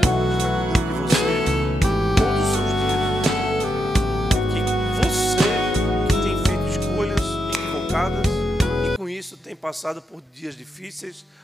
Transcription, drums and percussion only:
0.03 kick loud
0.03 closed hi-hat medium
0.40 closed hi-hat medium
0.75 kick loud
0.75 closed hi-hat soft
1.10 snare loud
1.10 closed hi-hat medium
1.46 closed hi-hat soft
1.82 kick medium
1.82 closed hi-hat soft
2.17 kick loud
2.17 closed hi-hat medium
2.53 closed hi-hat soft
2.89 closed hi-hat soft
3.24 snare loud
3.24 closed hi-hat medium
3.60 closed hi-hat soft
3.95 kick medium
3.95 closed hi-hat soft
4.31 kick loud
4.31 closed hi-hat medium
4.67 closed hi-hat medium
5.03 kick loud
5.03 closed hi-hat soft
5.38 snare loud
5.38 closed hi-hat medium
5.74 closed hi-hat soft
6.10 kick medium
6.10 closed hi-hat medium
6.45 kick loud
6.45 closed hi-hat medium
6.82 closed hi-hat soft
7.17 kick medium
7.17 closed hi-hat soft
7.53 finger snap loud
7.53 closed hi-hat medium
7.89 closed hi-hat soft
8.24 kick medium
8.24 closed hi-hat soft
8.60 kick loud
8.60 closed hi-hat medium

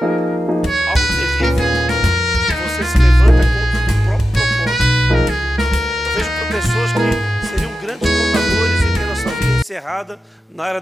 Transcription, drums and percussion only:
0.64 ride medium
0.95 kick medium
0.95 ride medium
1.11 hi-hat pedal medium
1.58 ride medium
1.73 snare soft
1.89 snare soft
1.89 ride soft
2.04 snare soft
2.04 hi-hat pedal medium
2.04 ride medium
2.34 kick soft
2.34 ride soft
2.50 ride medium
2.65 snare soft
2.81 snare soft
2.96 hi-hat pedal soft
2.96 ride medium
3.27 kick medium
3.27 ride soft
3.42 ride medium
3.73 snare soft
3.88 snare soft
3.88 hi-hat pedal medium
3.88 ride medium
4.19 kick medium
4.19 ride soft
4.35 ride medium
4.50 snare soft
4.66 snare soft
4.81 hi-hat pedal medium
4.81 ride medium
5.27 ride medium
5.58 snare medium
5.73 hi-hat pedal soft
5.73 ride medium
6.05 ride soft
6.20 ride medium
6.50 snare soft
6.65 hi-hat pedal medium
6.65 ride medium
6.96 ride soft
7.12 ride medium
7.43 snare soft
7.58 hi-hat pedal medium
7.58 ride medium
7.88 ride soft
8.04 ride medium
8.34 snare medium
8.34 ride medium
8.50 hi-hat pedal medium
8.80 kick medium
8.95 ride medium
9.26 snare soft
9.42 hi-hat pedal medium
9.42 ride medium

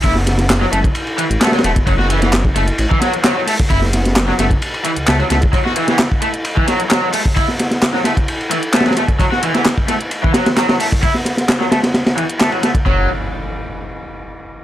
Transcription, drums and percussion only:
0.03 kick loud
0.03 closed hi-hat soft
0.03 ride medium
0.15 snare soft
0.27 snare soft
0.27 closed hi-hat medium
0.27 ride medium
0.38 snare soft
0.38 closed hi-hat soft
0.50 snare loud
0.50 clap loud
0.50 closed hi-hat soft
0.50 ride medium
0.61 snare medium
0.73 closed hi-hat medium
0.73 ride medium
0.84 kick loud
0.84 closed hi-hat soft
0.95 closed hi-hat soft
0.95 ride medium
1.07 ride soft
1.18 closed hi-hat medium
1.18 ride medium
1.31 closed hi-hat soft
1.41 snare medium
1.41 clap loud
1.41 closed hi-hat soft
1.41 ride medium
1.47 snare medium
1.47 ride medium
1.52 snare medium
1.52 ride medium
1.58 snare medium
1.58 ride medium
1.64 snare medium
1.64 closed hi-hat medium
1.64 ride medium
1.76 kick medium
1.76 closed hi-hat soft
1.87 kick loud
1.87 closed hi-hat soft
1.87 ride medium
1.99 snare soft
2.10 closed hi-hat medium
2.10 ride medium
2.22 snare soft
2.22 closed hi-hat soft
2.33 snare loud
2.33 clap loud
2.33 closed hi-hat soft
2.33 ride medium
2.45 kick loud
2.56 closed hi-hat medium
2.56 ride medium
2.68 closed hi-hat soft
2.78 closed hi-hat soft
2.78 ride medium
2.91 kick loud
3.01 snare medium
3.01 closed hi-hat medium
3.01 ride medium
3.14 closed hi-hat soft
3.24 snare loud
3.24 clap loud
3.24 closed hi-hat soft
3.24 ride medium
3.48 closed hi-hat medium
3.48 open hi-hat medium
3.59 kick loud
3.59 closed hi-hat soft
3.70 kick loud
3.70 closed hi-hat soft
3.70 ride medium
3.82 snare soft
3.93 snare soft
3.93 closed hi-hat medium
3.93 ride medium
4.05 snare soft
4.05 closed hi-hat soft
4.16 snare loud
4.16 clap loud
4.16 closed hi-hat soft
4.16 ride medium
4.28 snare medium
4.39 snare medium
4.39 closed hi-hat medium
4.39 ride medium
4.51 kick medium
4.51 closed hi-hat soft
4.62 closed hi-hat soft
4.62 ride medium
4.74 ride soft
4.85 closed hi-hat medium
4.85 ride medium
4.96 closed hi-hat soft
5.07 snare loud
5.07 clap loud
5.07 closed hi-hat soft
5.07 ride medium
5.20 ride soft
5.30 snare medium
5.30 closed hi-hat medium
5.30 ride medium
5.42 kick loud
5.42 closed hi-hat soft
5.53 kick loud
5.53 closed hi-hat soft
5.53 ride medium
5.66 snare soft
5.76 closed hi-hat medium
5.76 ride medium
5.88 snare soft
5.88 closed hi-hat soft
5.99 snare loud
5.99 clap loud
5.99 closed hi-hat soft
5.99 ride medium
6.12 kick medium
6.22 closed hi-hat medium
6.22 ride medium
6.34 closed hi-hat soft
6.45 closed hi-hat soft
6.45 ride medium
6.57 kick medium
6.68 snare soft
6.68 closed hi-hat medium
6.68 ride medium
6.80 closed hi-hat soft
6.91 snare loud
6.91 clap loud
6.91 closed hi-hat soft
6.91 ride medium
7.13 closed hi-hat medium
7.13 open hi-hat medium
7.26 kick loud
7.26 closed hi-hat soft
7.37 kick loud
7.37 closed hi-hat soft
7.37 ride medium
7.48 snare soft
7.60 snare soft
7.60 closed hi-hat medium
7.60 ride medium
7.71 snare soft
7.71 closed hi-hat soft
7.82 snare loud
7.82 clap loud
7.82 closed hi-hat soft
7.82 ride medium
7.94 snare soft
8.04 snare medium
8.04 closed hi-hat medium
8.04 ride medium
8.17 kick medium
8.17 closed hi-hat soft
8.28 closed hi-hat soft
8.28 ride medium
8.41 ride soft
8.51 closed hi-hat medium
8.51 ride medium
8.63 closed hi-hat soft
8.74 snare loud
8.74 clap loud
8.74 closed hi-hat soft
8.74 ride medium
8.80 snare loud
8.80 ride medium
8.86 snare medium
8.86 ride medium
8.91 snare medium
8.91 ride medium
8.97 snare medium
8.97 closed hi-hat medium
8.97 ride medium
9.08 kick medium
9.08 closed hi-hat soft
9.19 kick loud
9.19 closed hi-hat soft
9.19 ride medium
9.32 snare soft
9.43 closed hi-hat medium
9.43 ride medium
9.55 snare soft
9.55 closed hi-hat soft
9.65 snare loud
9.65 clap loud
9.65 closed hi-hat soft
9.65 ride medium
9.78 kick medium
9.88 snare soft
9.88 closed hi-hat medium
9.88 ride medium
10.01 closed hi-hat soft
10.11 closed hi-hat soft
10.11 ride medium
10.24 kick loud
10.34 snare loud
10.34 closed hi-hat medium
10.34 ride medium
10.46 snare loud
10.46 closed hi-hat soft
10.46 ride medium
10.57 snare loud
10.57 clap medium
10.57 closed hi-hat soft
10.57 ride medium
10.69 snare loud
10.69 ride medium
10.80 closed hi-hat medium
10.80 open hi-hat medium
10.92 kick loud
10.92 closed hi-hat soft
11.03 kick loud
11.03 closed hi-hat soft
11.03 ride medium
11.14 snare soft
11.25 snare soft
11.25 closed hi-hat medium
11.25 ride medium
11.37 snare soft
11.37 closed hi-hat soft
11.49 snare loud
11.49 clap loud
11.49 closed hi-hat soft
11.49 ride medium
11.61 snare medium
11.72 snare loud
11.72 closed hi-hat medium
11.72 ride medium
11.83 snare medium
11.83 closed hi-hat soft
11.83 ride medium
11.94 snare loud
11.94 closed hi-hat soft
11.94 ride medium
12.06 snare medium
12.06 ride medium
12.18 closed hi-hat medium
12.18 ride medium
12.30 closed hi-hat soft
12.40 snare loud
12.40 clap medium
12.40 closed hi-hat soft
12.40 ride medium
12.52 ride soft
12.63 snare medium
12.63 closed hi-hat medium
12.63 ride medium
12.75 kick loud
12.75 closed hi-hat soft
12.86 kick loud

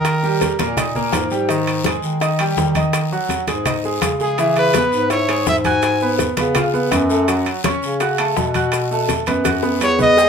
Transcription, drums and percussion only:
0.05 high bongo medium
0.05 high conga soft
0.05 high timbale medium
0.05 long guiro medium
0.05 maracas medium
0.23 high bongo soft
0.23 high conga soft
0.23 maracas soft
0.41 high bongo medium
0.41 high conga medium
0.41 high timbale medium
0.41 short guiro medium
0.41 maracas medium
0.59 high bongo soft
0.59 high conga medium
0.59 high timbale medium
0.59 short guiro medium
0.59 maracas soft
0.77 high bongo medium
0.77 high conga soft
0.77 low conga medium
0.77 high timbale loud
0.77 long guiro medium
0.77 maracas medium
0.95 high bongo soft
0.95 high conga soft
0.95 low conga medium
0.95 maracas soft
1.12 high bongo medium
1.12 low bongo medium
1.12 high conga medium
1.12 high timbale medium
1.12 low timbale medium
1.12 short guiro medium
1.12 maracas medium
1.30 high conga soft
1.30 short guiro medium
1.30 maracas soft
1.49 high bongo medium
1.49 high conga soft
1.49 high timbale medium
1.49 long guiro medium
1.49 maracas medium
1.67 high conga soft
1.67 high timbale medium
1.67 maracas soft
1.84 high bongo medium
1.84 high conga loud
1.84 high timbale medium
1.84 short guiro medium
1.84 maracas medium
2.02 short guiro medium
2.02 maracas soft
2.20 high bongo medium
2.20 high conga soft
2.20 high timbale medium
2.20 long guiro medium
2.20 maracas medium
2.39 high conga soft
2.39 high timbale medium
2.39 maracas soft
2.57 high bongo medium
2.57 low bongo medium
2.57 high conga medium
2.57 short guiro medium
2.57 maracas medium
2.75 high conga medium
2.75 high timbale medium
2.75 short guiro medium
2.75 maracas soft
2.93 high bongo medium
2.93 high conga soft
2.93 high timbale medium
2.93 long guiro medium
2.93 maracas medium
3.12 high bongo soft
3.12 high conga soft
3.12 maracas soft
3.29 high bongo medium
3.29 high conga medium
3.29 high timbale medium
3.29 short guiro medium
3.29 maracas medium
3.47 high bongo soft
3.47 high conga medium
3.47 high timbale medium
3.47 short guiro medium
3.47 maracas soft
3.65 high bongo medium
3.65 high conga soft
3.65 low conga medium
3.65 high timbale medium
3.65 long guiro medium
3.65 maracas medium
3.84 high bongo soft
3.84 high conga soft
3.84 maracas soft
4.02 high bongo medium
4.02 low bongo medium
4.02 high conga medium
4.02 high timbale medium
4.02 short guiro medium
4.02 maracas medium
4.20 high conga soft
4.20 short guiro medium
4.20 maracas soft
4.38 high bongo medium
4.38 high conga soft
4.38 high timbale medium
4.38 long guiro medium
4.38 maracas medium
4.56 high conga soft
4.56 high timbale medium
4.56 maracas soft
4.74 high bongo medium
4.74 high conga loud
4.74 high timbale medium
4.74 short guiro medium
4.74 maracas medium
4.92 short guiro medium
4.92 maracas soft
5.10 high bongo medium
5.10 high conga soft
5.10 high timbale medium
5.10 long guiro medium
5.10 maracas medium
5.28 high conga soft
5.28 high timbale medium
5.28 maracas soft
5.46 high bongo medium
5.46 low bongo medium
5.46 high conga medium
5.46 short guiro medium
5.46 maracas medium
5.64 high conga medium
5.64 high timbale medium
5.64 short guiro medium
5.64 maracas soft
5.82 high bongo medium
5.82 high timbale medium
5.82 long guiro medium
5.82 maracas medium
6.01 high bongo soft
6.01 high conga soft
6.01 maracas soft
6.19 high bongo medium
6.19 high conga medium
6.19 high timbale medium
6.19 short guiro medium
6.19 maracas medium
6.37 high bongo soft
6.37 high conga medium
6.37 high timbale medium
6.37 short guiro medium
6.37 maracas soft
6.55 high bongo medium
6.55 high conga soft
6.55 low conga medium
6.55 high timbale loud
6.55 long guiro medium
6.55 maracas medium
6.74 high bongo soft
6.74 high conga soft
6.74 maracas soft
6.92 high bongo medium
6.92 low bongo medium
6.92 high conga medium
6.92 high timbale medium
6.92 short guiro medium
6.92 maracas medium
7.10 high conga soft
7.10 short guiro medium
7.10 maracas soft
7.28 high bongo medium
7.28 high conga soft
7.28 high timbale medium
7.28 long guiro medium
7.28 maracas medium
7.46 high conga soft
7.46 high timbale medium
7.46 maracas soft
7.64 high bongo medium
7.64 high conga loud
7.64 high timbale medium
7.64 short guiro medium
7.64 maracas medium
7.82 short guiro medium
7.82 maracas soft
8.00 high bongo medium
8.00 high conga soft
8.00 high timbale medium
8.00 long guiro medium
8.00 maracas medium
8.18 high conga soft
8.18 high timbale loud
8.18 maracas soft
8.37 high bongo medium
8.37 low bongo medium
8.37 high conga medium
8.37 short guiro medium
8.37 maracas medium
8.54 high conga medium
8.54 high timbale medium
8.54 short guiro medium
8.54 maracas soft
8.72 high bongo medium
8.72 high conga soft
8.72 high timbale medium
8.72 long guiro medium
8.72 maracas medium
8.91 high bongo soft
8.91 high conga soft
8.91 maracas soft
9.09 high bongo medium
9.09 high conga medium
9.09 high timbale medium
9.09 short guiro medium
9.09 maracas medium
9.26 high bongo soft
9.26 high conga medium
9.26 high timbale medium
9.26 short guiro medium
9.26 maracas soft
9.44 high bongo loud
9.44 high conga medium
9.44 high timbale medium
9.44 long guiro medium
9.44 maracas medium
9.63 high bongo loud
9.63 maracas soft
9.80 high timbale medium
9.80 low timbale medium
9.80 short guiro medium
9.80 maracas medium
9.99 low bongo medium
9.99 low conga loud
9.99 short guiro medium
9.99 maracas soft
10.16 cowbell loud
10.16 high conga soft
10.16 low agogo medium
10.16 long guiro medium
10.16 maracas medium

